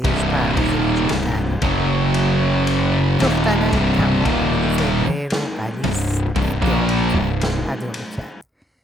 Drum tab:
RD |x-x-x-x-x-x-x-x-|x-x-x-x-x-x-x-x-|
SD |----o-------o---|----o-------o---|
BD |o-o---o-------o-|o-------oo------|